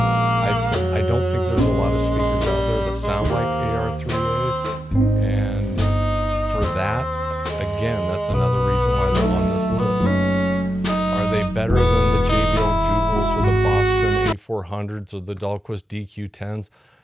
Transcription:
Already playing: A#1 D#3 G#3 A#3 C#4 F#4
0.72 F2 F#3, snare, hi-hat pedal
1.56 A#1 A#3 C#4 C5, brush sweep, snare
1.60 G#3
2.18 G#3
2.41 snare, hi-hat pedal
2.46 G3
3.03 G#3
3.21 D#2 D#3, brush sweep, snare
3.29 A#3 G4 C5
4.09 C4, snare, hi-hat pedal
4.64 snare
4.91 G#1, brush sweep
4.95 C4
5.00 D#4
5.76 G1, snare, hi-hat pedal
5.82 D#4
6.61 D#2 C4, brush sweep, snare
7.45 snare, hi-hat pedal
7.50 G#3
8.30 B1, brush sweep
8.34 B3
9.12 F#3, snare, hi-hat pedal
9.19 A3
9.24 D#4
9.43 D#2
9.72 A1
9.79 B3
10.00 F#1 F#3 A3 D#4, brush sweep
10.06 C#4
10.84 snare, hi-hat pedal
10.89 D#4
11.68 E1 E3 G#3, brush sweep
11.73 B3 F#4
12.29 D#4
12.56 E4, snare, hi-hat pedal
13.12 G#3 F#4
13.38 G#1, brush sweep
13.44 F#4
14.26 E4, snare, hi-hat pedal

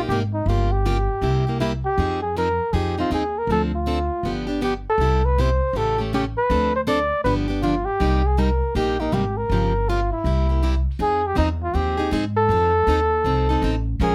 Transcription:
0.00 A#3
0.09 G#1 C3 G3 A#3 D#4 G4
0.34 D#4
0.46 G1 C#3 F3 A#3 F4 G4
0.50 F4
0.72 G4
0.86 C#3 F3 A#3 F4 G4
1.21 C2 C3 G3 A#3 E4 G4
1.47 A#3 E4 G4
1.60 C3 G3 A#3 E4 G4
1.85 G4
1.98 F2 F3 C4 D#4 G#4
2.22 G#4
2.37 F3 C4 D#4 G#4 A#4
2.73 F2 F3 C4 D#4 G4 G#4
2.98 C4 D#4 F4 G#4
3.10 D#2 F3 C4 D#4 G#4
3.39 A#4
3.47 D2 D3 F3 C4 D4 A4
3.52 A4
3.75 F4
3.86 D3 F3 C4 D4 A4
4.23 G1 D3 F3 B3 D4 G4
4.47 B3 D4 G4
4.61 D3 F3 B3 D4 G4
4.89 A4
4.98 C2 C3 G3 B3 E4 G4
5.25 B4
5.38 C3 G3 B3 E4 G4 C5
5.73 A1 C#3 E3 A3 C#4 G4 A4
5.98 A3 C#4 G4
6.13 C#3 E3 A3 C#4 G4
6.38 B4
6.50 D2 D3 F3 C4 D4 A4
6.76 C5
6.87 D3 F3 C4 D4 A4 D5
7.24 G1 D3 F3 B3 D4 G4 B4
7.48 B3 D4 G4
7.63 D3 F3 B3 D4 F4 G4
7.85 G4
8.00 C2 C3 G3 A#3 D#4 G4
8.26 G#4
8.37 C3 G3 A#3 D#4 G4 A#4
8.75 A#1 C3 G3 A#3 D#4 G4
9.00 A#3 D#4 G4
9.12 G#1 C3 G3 A#3 D#4 G4
9.38 A#4
9.49 G1 C#3 F3 A#3 F4 G4
9.89 C#3 F3 A#3 F4 G4
10.13 E4
10.24 C2 C3 G3 A#3 E4 G4
10.49 A#3 E4 G4
10.63 C3 G3 A#3 E4 G4
10.99 F2 F3 C4 D#4 G#4
11.27 G4
11.35 E2 F3 C4 D#4 G#4
11.64 F4
11.74 D#2 F3 C4 D#4 G4 G#4
11.97 C4 D#4 G#4
12.11 G#2 F3 C4 D#4 G#4
12.37 A4
12.49 F2 F3 C4 D#4 A4
12.87 D#2 F3 C4 D#4 A4
13.24 C2 F3 C4 D#4 A4
13.49 C4 D#4 A4
13.62 A1 F3 C4 D#4 A4
14.00 A#1 F3 G#3 C#4 F4 G#4 A#4

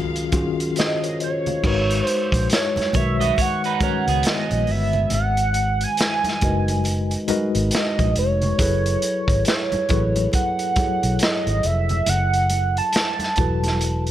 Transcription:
Already playing: C#2 C#3 D#3 F#3 G#3 C#4 F4 F#4 G#4 A#4 F5
0.16 closed hi-hat
0.32 D#3 C#4 F4 F#4 G#4, kick, closed hi-hat, high conga
0.60 closed hi-hat
0.76 G#4 C5 D#5, snare, closed hi-hat, muted conga
1.04 A#4 C#5, closed hi-hat
1.20 C5 C#5 D#5, closed hi-hat
1.46 C#5 F5, closed hi-hat, low conga
1.63 G#1 G#3 D#4 F#4 A#4 B4 C#5, kick, crash, low conga
1.91 closed hi-hat
2.05 C5, closed hi-hat, muted conga
2.32 A#1, kick, closed hi-hat
2.50 C#5, snare, closed hi-hat
2.76 muted fingered electric bass stroke, closed hi-hat, high conga
2.80 snare
2.93 B1 D#3 G#3 F#4 A#4 B4 C#5 E5, kick, closed hi-hat, muted conga, low conga
3.20 F#4 D#5, closed hi-hat, high conga
3.36 C#5, kick, closed hi-hat, muted conga
3.41 F#5
3.64 D#4 B4, closed hi-hat
3.80 D#3 G#3 C#4 F#4 A#4 B4 C#5, muted fingered electric bass stroke, kick, closed hi-hat, muted conga, high conga
4.08 C#2 B3 G#4, closed hi-hat
4.23 snare, closed hi-hat
4.29 D#5
4.51 A#1, closed hi-hat, high conga
4.67 G1, open hi-hat, muted conga
4.71 E5
4.93 closed hi-hat, low conga
5.10 G#1, closed hi-hat, muted conga, low conga
5.14 F#5
5.37 closed hi-hat
5.54 closed hi-hat
5.81 G#5, closed hi-hat
5.97 snare, closed hi-hat
6.24 snare, closed hi-hat, high conga
6.41 F#1 G#3 D#4 F#4 A#4 B4 D#5, kick, closed hi-hat, muted conga, low conga
6.68 closed hi-hat, high conga
6.84 closed hi-hat, muted conga
7.11 closed hi-hat
7.28 G#3 D#4 F#4 A#4 B4 D#5, muted fingered electric bass stroke, closed hi-hat, high conga
7.55 G#1, closed hi-hat
7.71 snare, closed hi-hat
7.76 D#5
7.99 A#1, kick, closed hi-hat, high conga
8.16 F1 C#5, closed hi-hat
8.42 closed hi-hat, low conga
8.58 F#1 F#3 E4 G#4 A4 B4, kick, closed hi-hat, muted conga, low conga
8.86 closed hi-hat
9.02 closed hi-hat, muted conga
9.28 G#1, kick, closed hi-hat
9.45 C#5, snare, closed hi-hat
9.72 muted fingered electric bass stroke, closed hi-hat, high conga
9.89 A1 F#3 E4 G#4 A4 B4, kick, closed hi-hat, muted conga, low conga
10.16 closed hi-hat, high conga
10.32 F#5, kick, closed hi-hat, muted conga
10.59 closed hi-hat
10.76 F#3 E4 G#4 A4 C#5, muted fingered electric bass stroke, kick, closed hi-hat, muted conga, high conga
11.03 B1, closed hi-hat
11.19 D#5, snare, closed hi-hat
11.47 G#1, closed hi-hat, high conga
11.63 F1 E5, closed hi-hat
11.89 closed hi-hat, low conga
12.06 F#1 F#5, closed hi-hat, muted conga, low conga
12.33 closed hi-hat
12.50 closed hi-hat, muted conga
12.77 A5, closed hi-hat
12.93 snare, closed hi-hat, muted conga
13.19 snare, closed hi-hat, high conga
13.36 E1 F#3 E4 F#4 A4, kick, closed hi-hat, muted conga, low conga
13.41 B4
13.63 snare, closed hi-hat, high conga
13.80 closed hi-hat, muted conga
14.07 closed hi-hat

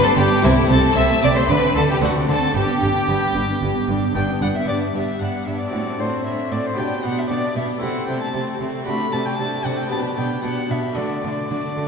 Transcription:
Already playing: G2 B3 G4
0.03 B3 A4 A5
0.17 G1 G2 D4 G4 G5
0.31 B3
0.43 C2 C3 C4 E4 E5
0.56 A3
0.69 C2 C3 C4 A4 A5
0.83 A3
0.95 C2 C3 A3 C4 E4 E5 E6
1.09 A3
1.21 C2 C3 C4 D5 D6
1.34 A3 C5 C6
1.48 D2 D3 D4 B4 B5
1.61 C4
1.74 D2 D3 D4 A4 A5
1.88 C4 G4 G5
2.01 D2 D3 A3 C4 D4 F#4 F#5
2.13 C4
2.27 D2 D3 D4 A4 A5
2.41 C4
2.53 G1 G2 D4 G4 G5
2.67 B3
2.80 G1 G2 D4
2.94 B3
3.07 G1 G2 B3 D4
3.22 B3
3.34 G1 G2 D4
3.49 B3
3.61 G1 G2 D4
3.75 B3
3.88 G1 G2 D4
4.02 B3
4.14 G1 G2 B3 D4 G5
4.29 B3
4.41 G1 G2 D4 F#5
4.55 B3 E5
4.65 G2 B3 D4 G4 D5
4.94 G2 B3 D4 G4 E5
5.20 G2 B3 D4 G4 F#5
5.46 G2 B3 D4 G4 E5
5.60 D5
5.68 C4 D4 F#4
5.72 A2 C4 D4 F#4
5.99 A2 C4 D4 F#4 C5
6.25 A2 C4 D4 F#4 E5
6.51 A2 C4 D4 F#4 D5
6.66 C5
6.73 B3 D4 G4
6.78 B2 B3 G4 G5
7.04 B2 B3 D4 G4 F#5
7.18 E5
7.29 B2 B3 D4 G4 D5
7.56 B2 B3 D4 G4 E5
7.78 A3 C4 E4 F#5
7.82 C3 A3 E4
8.07 C3 A3 C4 E4 G5
8.22 A5
8.34 C3 A3 C4 E4
8.59 C3 A3 C4 E4
8.83 A3 D4 F#4 B5
8.87 C3 A3 F#4
9.11 C3 A3 D4 F#4 A5
9.25 G5
9.38 C3 A3 D4 F#4 A5
9.64 C3 A3 D4 F#4 F#5
9.79 G5
9.87 B3 D4 G4
9.91 B2 B3 G4 A5
10.17 B2 B3 D4 G4 G5
10.43 B2 B3 D4 G4 F#5
10.69 B2 B3 D4 G4 E5
10.92 A3 D4 F#4
10.96 D3 A3 D4 F#4 D5
11.22 D3 A3 D4 F#4
11.49 D3 A3 D4 F#4
11.76 D3 A3 D4 F#4

